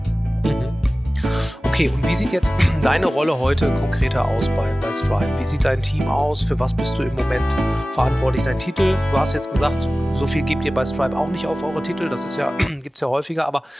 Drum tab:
CC |----------------|x---------------|----------------|x---------------|
HH |x-x-xxx---------|--x-xxx-xxxxxxxx|x-x-xxx-xxxxxxxx|----------------|
SD |----r---oo-o--oo|----r-------r---|----r-------r---|----------------|
T2 |------------o---|----------------|----------------|----------------|
BD |----o-------o---|----o-------o---|----------------|o---------------|